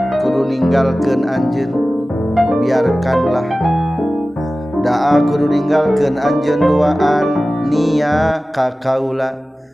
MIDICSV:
0, 0, Header, 1, 2, 480
1, 0, Start_track
1, 0, Key_signature, -2, "major"
1, 0, Tempo, 375235
1, 1718, Time_signature, 4, 2, 24, 8
1, 10637, End_track
2, 0, Start_track
2, 0, Title_t, "Upright piano"
2, 0, Program_c, 0, 0
2, 0, Note_on_c, 0, 36, 80
2, 0, Note_on_c, 0, 77, 90
2, 136, Note_off_c, 0, 77, 0
2, 154, Note_on_c, 0, 75, 98
2, 232, Note_off_c, 0, 36, 0
2, 298, Note_on_c, 0, 58, 50
2, 304, Note_on_c, 0, 60, 49
2, 310, Note_on_c, 0, 63, 63
2, 623, Note_off_c, 0, 58, 0
2, 625, Note_off_c, 0, 60, 0
2, 629, Note_off_c, 0, 63, 0
2, 733, Note_off_c, 0, 75, 0
2, 786, Note_on_c, 0, 41, 75
2, 788, Note_on_c, 0, 57, 66
2, 1189, Note_off_c, 0, 41, 0
2, 1190, Note_off_c, 0, 57, 0
2, 1247, Note_on_c, 0, 55, 53
2, 1250, Note_on_c, 0, 57, 47
2, 1258, Note_on_c, 0, 62, 51
2, 1259, Note_on_c, 0, 63, 49
2, 1266, Note_on_c, 0, 65, 55
2, 1577, Note_off_c, 0, 55, 0
2, 1578, Note_off_c, 0, 57, 0
2, 1582, Note_off_c, 0, 62, 0
2, 1582, Note_off_c, 0, 63, 0
2, 1586, Note_off_c, 0, 65, 0
2, 1732, Note_on_c, 0, 34, 69
2, 2142, Note_off_c, 0, 34, 0
2, 2211, Note_on_c, 0, 57, 50
2, 2212, Note_on_c, 0, 60, 44
2, 2214, Note_on_c, 0, 58, 48
2, 2216, Note_on_c, 0, 62, 58
2, 2538, Note_off_c, 0, 57, 0
2, 2539, Note_off_c, 0, 60, 0
2, 2540, Note_off_c, 0, 58, 0
2, 2541, Note_off_c, 0, 62, 0
2, 2677, Note_on_c, 0, 45, 65
2, 2678, Note_on_c, 0, 29, 71
2, 3025, Note_on_c, 0, 77, 93
2, 3094, Note_off_c, 0, 29, 0
2, 3094, Note_off_c, 0, 45, 0
2, 3147, Note_on_c, 0, 57, 47
2, 3151, Note_on_c, 0, 60, 50
2, 3158, Note_on_c, 0, 58, 46
2, 3160, Note_on_c, 0, 62, 57
2, 3168, Note_off_c, 0, 77, 0
2, 3214, Note_on_c, 0, 74, 74
2, 3486, Note_off_c, 0, 57, 0
2, 3488, Note_off_c, 0, 60, 0
2, 3492, Note_off_c, 0, 58, 0
2, 3493, Note_off_c, 0, 62, 0
2, 3495, Note_off_c, 0, 74, 0
2, 3510, Note_on_c, 0, 70, 86
2, 3650, Note_off_c, 0, 70, 0
2, 3652, Note_on_c, 0, 41, 66
2, 3690, Note_on_c, 0, 68, 69
2, 3973, Note_off_c, 0, 68, 0
2, 3997, Note_on_c, 0, 72, 90
2, 4062, Note_off_c, 0, 41, 0
2, 4127, Note_on_c, 0, 56, 54
2, 4132, Note_on_c, 0, 63, 49
2, 4134, Note_off_c, 0, 72, 0
2, 4139, Note_on_c, 0, 65, 56
2, 4174, Note_on_c, 0, 75, 82
2, 4455, Note_off_c, 0, 75, 0
2, 4456, Note_off_c, 0, 56, 0
2, 4459, Note_off_c, 0, 63, 0
2, 4462, Note_off_c, 0, 65, 0
2, 4482, Note_on_c, 0, 79, 92
2, 4607, Note_on_c, 0, 40, 68
2, 4617, Note_off_c, 0, 79, 0
2, 4655, Note_on_c, 0, 80, 84
2, 5019, Note_off_c, 0, 40, 0
2, 5083, Note_on_c, 0, 58, 45
2, 5087, Note_on_c, 0, 56, 54
2, 5089, Note_on_c, 0, 62, 48
2, 5095, Note_on_c, 0, 64, 54
2, 5373, Note_off_c, 0, 80, 0
2, 5414, Note_off_c, 0, 58, 0
2, 5417, Note_off_c, 0, 56, 0
2, 5418, Note_off_c, 0, 62, 0
2, 5420, Note_off_c, 0, 64, 0
2, 5574, Note_on_c, 0, 39, 69
2, 5983, Note_off_c, 0, 39, 0
2, 6039, Note_on_c, 0, 62, 46
2, 6042, Note_on_c, 0, 55, 52
2, 6047, Note_on_c, 0, 63, 52
2, 6055, Note_on_c, 0, 65, 56
2, 6372, Note_off_c, 0, 62, 0
2, 6374, Note_off_c, 0, 55, 0
2, 6376, Note_off_c, 0, 63, 0
2, 6381, Note_off_c, 0, 65, 0
2, 6523, Note_on_c, 0, 34, 76
2, 6527, Note_on_c, 0, 50, 69
2, 6575, Note_on_c, 0, 74, 76
2, 6937, Note_off_c, 0, 34, 0
2, 6939, Note_off_c, 0, 50, 0
2, 7005, Note_on_c, 0, 62, 47
2, 7005, Note_on_c, 0, 63, 47
2, 7007, Note_on_c, 0, 55, 52
2, 7017, Note_on_c, 0, 65, 57
2, 7293, Note_off_c, 0, 74, 0
2, 7335, Note_off_c, 0, 62, 0
2, 7336, Note_off_c, 0, 63, 0
2, 7337, Note_off_c, 0, 55, 0
2, 7337, Note_on_c, 0, 70, 91
2, 7342, Note_off_c, 0, 65, 0
2, 7484, Note_off_c, 0, 70, 0
2, 7486, Note_on_c, 0, 36, 72
2, 7524, Note_on_c, 0, 69, 91
2, 7701, Note_off_c, 0, 69, 0
2, 7899, Note_off_c, 0, 36, 0
2, 7972, Note_on_c, 0, 58, 49
2, 7978, Note_on_c, 0, 60, 48
2, 7990, Note_on_c, 0, 63, 62
2, 7990, Note_on_c, 0, 74, 86
2, 8282, Note_on_c, 0, 71, 86
2, 8283, Note_off_c, 0, 74, 0
2, 8299, Note_off_c, 0, 58, 0
2, 8302, Note_off_c, 0, 60, 0
2, 8308, Note_off_c, 0, 63, 0
2, 8436, Note_off_c, 0, 71, 0
2, 8447, Note_on_c, 0, 41, 69
2, 8462, Note_on_c, 0, 72, 90
2, 8758, Note_off_c, 0, 72, 0
2, 8766, Note_on_c, 0, 63, 67
2, 8859, Note_off_c, 0, 41, 0
2, 8902, Note_off_c, 0, 63, 0
2, 8921, Note_on_c, 0, 55, 49
2, 8921, Note_on_c, 0, 57, 49
2, 8921, Note_on_c, 0, 63, 46
2, 8934, Note_on_c, 0, 65, 54
2, 8944, Note_on_c, 0, 67, 83
2, 9236, Note_on_c, 0, 74, 81
2, 9240, Note_off_c, 0, 67, 0
2, 9253, Note_off_c, 0, 57, 0
2, 9254, Note_off_c, 0, 55, 0
2, 9254, Note_off_c, 0, 63, 0
2, 9260, Note_off_c, 0, 65, 0
2, 9408, Note_on_c, 0, 34, 71
2, 9819, Note_off_c, 0, 34, 0
2, 9891, Note_on_c, 0, 57, 56
2, 9896, Note_on_c, 0, 58, 51
2, 9898, Note_on_c, 0, 60, 50
2, 9899, Note_on_c, 0, 62, 55
2, 10218, Note_off_c, 0, 57, 0
2, 10221, Note_off_c, 0, 58, 0
2, 10222, Note_off_c, 0, 60, 0
2, 10222, Note_off_c, 0, 62, 0
2, 10307, Note_off_c, 0, 74, 0
2, 10372, Note_on_c, 0, 29, 71
2, 10637, Note_off_c, 0, 29, 0
2, 10637, End_track
0, 0, End_of_file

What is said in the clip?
kudu ninggalkeun anjeun biarkanlah. Da'a kudu ninggalkeun anjeun duaan nia ka kaula.